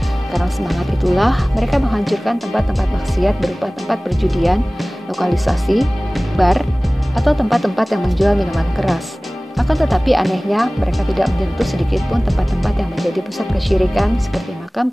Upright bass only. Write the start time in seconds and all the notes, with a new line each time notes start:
0.36 D#2
0.71 C2
1.05 F1
2.59 F1
3.28 G1
4.12 F1
4.46 F1
5.82 G#1
6.16 G#1
6.50 B1
6.84 C2
8.04 D#2
8.73 C2
9.57 C2
9.91 D#2
11.27 D#2
11.61 C2
11.96 F1
13.50 F1
14.19 G1